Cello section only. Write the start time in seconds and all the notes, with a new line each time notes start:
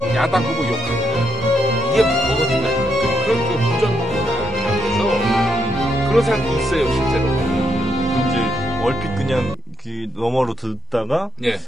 0.07 A#2
0.34 A#2
0.60 A#2
0.87 A#2
1.14 A#2
1.42 A#2
1.69 A#2
1.95 C3
2.22 C3
2.49 C3
2.76 C3
3.03 A#2
3.30 A#2
3.58 A#2
3.83 A#2
4.12 G#2
4.39 G#2
4.66 G#2
4.93 G#2
5.20 A#2
5.74 C#3
6.29 C3
6.84 C3
7.39 F2
7.95 G2
8.51 G#2
9.07 G2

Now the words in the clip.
야당 후보 욕하면은 네. 이게 먹어준다니까. 그, 그런 그 구전 홍보단이라고 해서 음, 그런 사람들이 있어요, 실제로. 음, 그럼 이제 얼핏 그냥 그 너머로 듣다가 예.